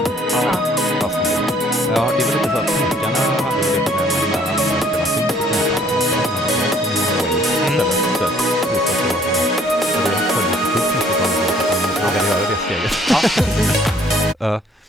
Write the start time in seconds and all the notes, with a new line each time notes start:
Already playing: B2 D#3 G#3
0.05 B3 C#4 D#4 G#4 B4 D#5, kick, closed hi-hat
0.18 closed hi-hat
0.29 open hi-hat
0.41 B3 D#4 G#4 B4 C#5, closed hi-hat
0.53 D#5, kick, closed hi-hat
0.65 closed hi-hat
0.77 B3 D#4 G#4 B4 D#5, open hi-hat
0.89 closed hi-hat
1.01 B3 D#4 G#4 B4 D#5 F#5, kick, closed hi-hat
1.13 closed hi-hat
1.25 B3 D#4 G#4 B4 D#5, open hi-hat
1.37 closed hi-hat
1.48 B4, kick, closed hi-hat
1.60 B3 D#4 G#4 B4 F#5, closed hi-hat
1.72 open hi-hat
1.84 closed hi-hat
1.96 C#3 E3 D#4 E4 G#4 C#5 D#5, kick, closed hi-hat
2.08 closed hi-hat
2.20 open hi-hat
2.32 D#4 E4 G#4 C#5 D#5, closed hi-hat
2.44 E5, kick, closed hi-hat
2.56 closed hi-hat
2.67 D#4 E4 G#4 B4 C#5 D#5, open hi-hat
2.79 closed hi-hat
2.91 D#4 E4 G#4 C#5 E5, kick, closed hi-hat
3.03 closed hi-hat
3.15 D#4 E4 G#4 C#5 D#5, open hi-hat
3.27 closed hi-hat
3.39 B4, kick, closed hi-hat
3.51 D#4 E4 G#4 C#5 E5, closed hi-hat
3.63 open hi-hat
3.74 closed hi-hat
3.86 D#4 E4 G#4 C#5 D#5, kick, closed hi-hat
3.98 closed hi-hat
4.10 open hi-hat
4.22 D#4 E4 G#4 C#5 D#5, closed hi-hat
4.34 E5, kick, closed hi-hat
4.46 closed hi-hat
4.58 D#4 E4 G#4 C#5 D#5, open hi-hat
4.70 closed hi-hat
4.82 D#4 E4 G#4 C#5 D#5 E5, kick, closed hi-hat
4.93 closed hi-hat
5.05 open hi-hat
5.17 closed hi-hat
5.29 D#4 E4 G#4 A#4 C#5 E5, kick, closed hi-hat
5.41 closed hi-hat
5.53 D#4 E4 G#4 C#5 F#5, open hi-hat
5.65 D#4 E4 G#4 C#5 F#5, closed hi-hat
5.77 B2 D#3 B3 D#4 G#4 B4 D#5, kick, closed hi-hat, riser
5.89 closed hi-hat
6.01 open hi-hat
6.12 B3 D#4 G#4 B4 C#5, closed hi-hat
6.25 D#5, kick, closed hi-hat
6.37 closed hi-hat
6.48 B3 D#4 G#4 B4 C#5 D#5, open hi-hat
6.60 closed hi-hat
6.72 B3 D#4 G#4 B4 D#5, kick, closed hi-hat
6.84 closed hi-hat
6.96 open hi-hat
7.08 B3 D#4 G#4 B4 C#5, closed hi-hat
7.20 A#4, kick, closed hi-hat
7.32 closed hi-hat
7.44 B3 D#4 G#4 B4 D#5, open hi-hat
7.56 closed hi-hat
7.67 F#3 B3 D#4 G#4 B4 D#5, kick, closed hi-hat
7.79 closed hi-hat
7.91 open hi-hat
8.03 B3 D#4 G#4 B4 C#5, closed hi-hat
8.15 D#5, kick, closed hi-hat
8.27 closed hi-hat
8.39 B3 D#4 G#4 B4 D#5, open hi-hat
8.51 closed hi-hat
8.63 B3 D#4 G#4 B4 C#5 D#5, kick, closed hi-hat
8.75 closed hi-hat
8.87 open hi-hat
8.98 B3 D#4 G#4 B4 C#5, closed hi-hat
9.10 C#5, kick, closed hi-hat
9.22 closed hi-hat
9.34 B3 D#4 G#4 B4 D#5, open hi-hat
9.46 closed hi-hat
9.58 A#2 F#3 A#3 D#4 G#4 A#4 D#5, kick, closed hi-hat
9.70 closed hi-hat
9.82 kick, open hi-hat
9.94 A#3 D#4 G#4 A#4 C#5, closed hi-hat
10.05 A#3 D#4 G#4 A#4 D#5 F#5, kick, closed hi-hat
10.17 closed hi-hat
10.29 C#5, kick, open hi-hat
10.41 A#3 D#4 G#4 A#4 C#5, closed hi-hat
10.53 A#3 D#4 G#4 A#4 D#5, kick, closed hi-hat
10.65 closed hi-hat
10.77 kick, open hi-hat
10.89 A#3 D#4 G#4 A#4 C#5, closed hi-hat
11.01 A#3 D#4 G#4 A#4 C#5 D#5, kick, closed hi-hat
11.13 closed hi-hat
11.25 kick, open hi-hat
11.36 A#3 D#4 G#4 A#4 C#5, closed hi-hat
11.48 A#3 C#4 D#4 G#4 A#4 D#5, kick, closed hi-hat
11.60 kick, closed hi-hat
11.72 A#3 D#4 G#4 A#4 D#5, kick, open hi-hat
11.84 kick, closed hi-hat
11.96 A#3 D#4 G#4 A#4 D#5 F#5, kick, closed hi-hat
12.08 kick, closed hi-hat
12.20 A#3 D#4 G#4 A#4 D#5, kick, open hi-hat
12.32 kick
12.44 reverse cymbal
12.91 snare
13.07 snare
13.23 snare
13.39 G#1 B3 D#4 G#4 B4 D#5, kick, closed hi-hat, crash
13.51 closed hi-hat
13.63 open hi-hat
13.74 G#1 B3 D#4 G#4 B4 C#5, closed hi-hat
13.87 kick, clap, closed hi-hat
13.99 closed hi-hat
14.10 G#1 B3 D#4 G#4 B4 D#5, open hi-hat
14.22 closed hi-hat